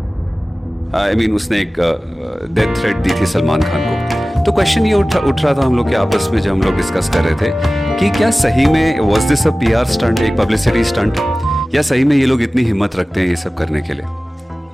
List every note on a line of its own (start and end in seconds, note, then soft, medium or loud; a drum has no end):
2.58 2.77 A#1 medium
2.58 3.30 A#2 medium
2.58 2.95 F3 loud
2.58 3.32 A#3 medium
2.58 2.94 A#3 loud
2.58 2.94 D4 loud
2.58 3.32 D4 medium
2.58 3.32 F4 medium
2.58 2.95 F4 loud
2.58 3.33 A#4 medium
2.58 cajon bass loud
2.58 cajon slap medium
2.84 cajon slap soft
2.96 3.05 A#1 medium
2.96 3.07 G3 medium
2.96 3.08 C4 medium
2.96 3.07 D#4 medium
2.96 3.07 G4 medium
2.96 cajon slap soft
3.08 3.27 F2 medium
3.08 3.30 F3 medium
3.08 3.31 A#3 medium
3.08 3.31 D4 medium
3.08 3.23 F4 medium
3.08 3.30 F4 medium
3.08 3.24 A#4 medium
3.08 3.24 D5 medium
3.08 finger snap medium
3.08 cajon slap loud
3.34 3.53 A#2 medium
3.34 3.55 F3 medium
3.34 3.55 A#3 medium
3.34 3.54 D4 medium
3.34 3.55 F4 medium
3.34 3.82 D5 medium
3.34 cajon slap soft
3.60 3.79 F2 medium
3.60 4.32 D3 loud
3.60 4.31 F3 medium
3.60 4.32 A#3 medium
3.60 4.32 D4 loud
3.60 cajon bass medium
3.60 cajon slap loud
3.84 4.21 A#2 medium
3.84 4.03 A#3 medium
3.84 4.03 D4 medium
3.84 4.04 F4 medium
3.84 4.04 G4 medium
3.84 4.32 F5 medium
3.84 cajon slap soft
4.09 4.47 A#3 medium
4.09 4.47 D4 medium
4.09 4.24 F4 medium
4.09 4.47 F4 medium
4.09 4.47 G4 medium
4.09 4.25 A#4 medium
4.09 4.25 D5 medium
4.09 finger snap medium
4.09 cajon slap loud
4.34 4.54 D2 medium
4.34 4.61 F5 medium
4.34 cajon bass medium
4.34 cajon slap soft
4.60 4.79 D#2 loud
4.60 5.33 D#3 medium
4.60 5.34 A#3 medium
4.60 5.34 D#4 medium
4.60 5.34 G4 medium
4.60 5.35 A#4 medium
4.60 6.08 G5 loud
4.60 cajon bass loud
4.60 cajon slap loud
4.86 cajon slap soft
4.98 5.10 D#2 medium
4.98 cajon slap soft
5.10 5.29 A#1 medium
5.10 5.25 G4 medium
5.10 5.25 A#4 medium
5.10 5.26 D#5 medium
5.10 finger snap medium
5.10 cajon slap loud
5.36 5.54 D#3 medium
5.36 cajon slap soft
5.61 5.89 D#2 medium
5.61 cajon bass medium
5.61 cajon slap loud
5.85 6.04 A#3 medium
5.85 6.05 D#4 medium
5.85 6.05 G4 medium
5.85 6.05 A#4 medium
5.85 cajon slap soft
6.00 6.38 G2 medium
6.10 6.48 A#3 medium
6.10 6.48 D#4 medium
6.10 6.48 G4 medium
6.10 6.26 G4 medium
6.10 6.48 A#4 medium
6.10 6.26 A#4 medium
6.10 6.26 D#5 medium
6.10 finger snap medium
6.10 cajon slap loud
6.37 6.56 F#1 medium
6.37 cajon bass medium
6.37 cajon slap soft
6.60 6.81 G1 medium
6.60 7.34 G2 medium
6.60 6.98 F3 loud
6.60 7.35 A#3 medium
6.60 6.98 A#3 loud
6.60 7.35 D4 medium
6.60 6.98 D4 loud
6.60 6.98 F4 loud
6.60 7.35 G4 medium
6.60 7.36 A4 medium
6.60 cajon bass loud
6.60 cajon slap loud
6.87 cajon slap soft
7.00 7.10 G1 medium
7.00 7.11 G3 medium
7.00 7.10 A#3 medium
7.00 7.11 D4 medium
7.00 7.11 G4 medium
7.00 cajon slap soft
7.13 7.38 D2 medium
7.13 7.34 F3 medium
7.13 7.27 A#3 medium
7.13 7.34 A#3 medium
7.13 7.27 D4 medium
7.13 7.33 D4 medium
7.13 7.34 F4 medium
7.13 7.27 A4 medium
7.13 finger snap medium
7.13 cajon slap loud
7.37 7.57 G2 medium
7.37 7.58 F3 medium
7.37 7.58 A#3 medium
7.37 7.58 D4 medium
7.37 7.58 F4 medium
7.37 7.92 D5 medium
7.37 cajon slap soft
7.62 7.91 D2 medium
7.62 8.35 D3 loud
7.62 8.35 A#3 loud
7.62 8.35 D4 loud
7.62 cajon bass medium
7.62 cajon slap loud
7.87 8.07 A#3 medium
7.87 8.07 D4 medium
7.87 8.07 G4 medium
7.87 8.07 A4 medium
7.87 8.40 F5 medium
7.87 cajon slap soft
8.01 8.29 G2 medium
8.12 8.50 A#3 medium
8.12 8.28 A#3 medium
8.12 8.50 D4 medium
8.12 8.28 D4 medium
8.12 8.50 G4 medium
8.12 8.51 A4 medium
8.12 8.29 A4 medium
8.12 finger snap medium
8.12 cajon slap loud
8.40 8.58 E1 medium
8.40 8.66 F5 medium
8.40 cajon bass medium
8.40 cajon slap soft
8.63 8.83 F1 medium
8.63 9.37 A3 medium
8.63 9.38 C4 medium
8.63 9.38 F4 medium
8.63 9.38 A4 medium
8.63 10.13 G5 medium
8.63 cajon bass loud
8.63 cajon slap loud
8.90 cajon slap soft
9.03 9.12 F1 medium
9.03 cajon slap soft
9.15 9.33 C2 medium
9.15 9.29 C4 medium
9.15 9.29 F4 medium
9.15 9.30 A4 medium
9.15 finger snap medium
9.15 cajon slap loud
9.40 9.59 F2 medium
9.40 9.64 A5 medium
9.40 cajon bass medium
9.65 9.93 C2 medium
9.65 9.89 G5 medium
9.65 cajon bass medium
9.65 cajon slap loud
9.89 10.08 A3 medium
9.89 10.08 C4 medium
9.89 10.09 F4 medium
9.89 10.09 A4 medium
9.89 10.14 F5 medium
9.89 cajon slap soft
10.04 10.13 F2 medium
10.15 10.44 F1 medium
10.15 10.52 A3 medium
10.15 10.52 C4 medium
10.15 10.30 C4 medium
10.15 10.53 F4 medium
10.15 10.30 F4 medium
10.15 10.53 A4 medium
10.15 10.31 A4 medium
10.15 10.39 A5 medium
10.15 finger snap medium
10.15 cajon slap soft
10.41 10.65 G5 medium
10.41 cajon slap medium
10.54 10.63 G1 medium
10.54 cajon slap medium
10.66 10.85 A#1 medium
10.66 11.38 A#2 medium
10.66 11.03 F3 loud
10.66 11.39 C4 medium
10.66 11.03 C4 loud
10.66 11.40 D4 medium
10.66 11.02 D4 loud
10.66 11.40 F4 medium
10.66 11.03 F4 loud
10.66 11.40 A#4 medium
10.66 cajon bass loud
10.66 cajon slap loud
10.91 cajon slap soft
11.04 11.14 A#1 medium
11.04 11.14 G3 medium
11.04 11.14 C4 medium
11.04 11.14 D#4 medium
11.04 11.14 G4 medium
11.04 cajon slap soft
11.17 11.38 F3 medium
11.17 11.38 C4 medium
11.17 11.38 D4 medium
11.17 11.31 F4 medium
11.17 11.38 F4 medium
11.17 11.31 C5 medium
11.17 11.31 D5 medium
11.17 11.29 A#5 loud
11.17 finger snap medium
11.17 cajon slap loud
11.30 muted fingered electric bass stroke soft
11.42 11.61 D2 medium
11.42 11.63 F3 medium
11.42 11.63 C4 medium
11.42 11.62 D4 medium
11.42 11.63 F4 medium
11.42 11.67 C6 medium
11.42 cajon slap soft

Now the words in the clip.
आई I मीन mean, उसने एक डेथ uh, थ्रेट दी थी सलमान खान को। तो क्वेश्चन ये उठ उठ रहा था हम लोग के आपस में जब हम लोग डिस्कस कर रहे थे कि क्या सही में was this a P R stunt एक पब्लिसिटी स्टंट या सही में ये लोग इतनी हिम्मत रखते हैं ये सब करने के लिए?